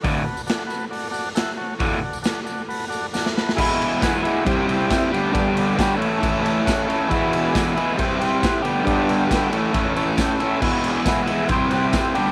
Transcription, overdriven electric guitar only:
\new Staff \with { instrumentName = "Overdriven electric guitar" } { \time 4/4 \key d \major \tempo 4 = 136 <d, a, d>8 r2. r8 | <d, a, d>8 r2. r8 | <e, b, e gis b e'>4 <e gis b e'>8 <e gis b e'>8 <c g c' e' g' c''>8 <c' e' g' c''>4 <g, d g b d' g'>8 | <g, d g b d' g'>4 <g b d' g'>8 <a, e a cis' e' a'>8 <a, e a cis' e' a'>8 <a cis' e' a'>4 <a cis' e' a'>8 |
<e, b, e gis b e'>4 <e gis b e'>8 <e gis b e'>8 <c g c' e' g' c''>8 <c' e' g' c''>4 <g, d g b d' g'>8 | <g, d g b d' g'>4 <g b d' g'>8 <a, e a cis' e' a'>8 <a, e a cis' e' a'>8 <a cis' e' a'>4 <a cis' e' a'>8 | <e, b, e gis b e'>4 <e gis b e'>8 <e gis b e'>8 <c g c' e' g' c''>8 <c' e' g' c''>4 <g, d g b d' g'>8 | }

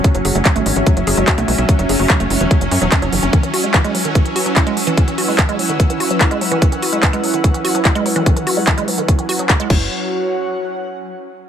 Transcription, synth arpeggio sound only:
\new Staff \with { instrumentName = "Synth arpeggio sound" } { \clef bass \time 4/4 \key e \mixolydian \tempo 4 = 146 fis16 fis16 gis'16 a16 fis16 a16 gis16 e16 fis16 fis16 gis'16 gis16 fis'16 a16 gis16 fis16 | fis16 fis16 gis'16 a16 fis16 a16 gis16 e16 fis16 fis16 cis'16 fis16 fis16 fis16 e16 cis'16 | e16 e16 fis'16 gis16 e16 gis16 fis16 dis16 e16 e16 fis'16 fis16 e'16 gis16 fis16 e16 | e16 e16 fis'16 gis16 e16 gis16 fis16 dis16 e16 e16 fis'16 fis16 e'16 gis16 fis16 e16 |
e16 e16 fis'16 gis16 e16 gis16 fis16 dis16 e16 e16 fis'16 fis16 e'16 gis16 fis16 e16 | e16 e16 fis'16 gis16 e16 gis16 fis16 dis16 e16 e16 fis'16 fis16 e'16 gis16 fis8 | r1 | }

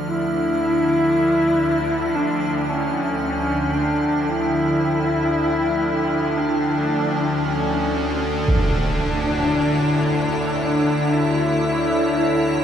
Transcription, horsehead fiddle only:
\new Staff \with { instrumentName = "Horsehead fiddle" } { \time 4/4 \key d \minor \tempo 4 = 57 e'2 d'8 cis'8 cis'8 d'8 | e'2 d'4 cis'8. r16 | d'2 d'8 e'4 e'8 | }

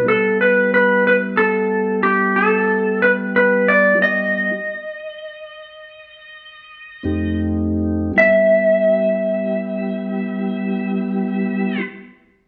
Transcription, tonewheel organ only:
\new Staff \with { instrumentName = "Tonewheel organ" } { \time 12/8 \key e \minor \tempo 4. = 58 <g b e' g'>1. | <g b e' g'>4 r2. r8 <f, a c' ees' g'>4. | <g b e' g'>1. | }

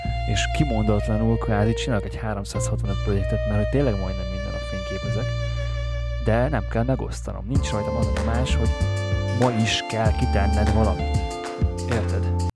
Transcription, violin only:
\new Staff \with { instrumentName = "Violin" } { \time 4/4 \key d \phrygian \tempo 4 = 96 f''4. ees''8 bes'4. r8 | c''8 d''8 ees''4 d''2~ | d''2. r4 | c''4. d''4. f''4 |
g''4. f''4 r4. | }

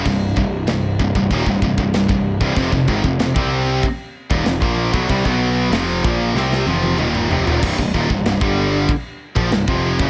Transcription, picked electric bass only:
\new Staff \with { instrumentName = "Picked electric bass" } { \clef bass \time 4/4 \key c \minor \tempo 4 = 95 c,,8 c,,8 c,,8 c,,16 c,,16 ees,,16 c,,16 c,,16 c,,16 c,,16 c,,8 c,,16 | f,,16 f,,16 aes,,16 f,,16 f,,16 c,8. r8. ees,,16 f,,16 bes,,8 b,,16 | c,16 b,,8. f,,8 bes,,8 c,8 f,,8 ees,,8 f,,16 ees,,16 | c,,16 c,,16 ees,,16 c,,16 c,,16 g,,8. r8. bes,,16 c,,16 f,,8 fis,,16 | }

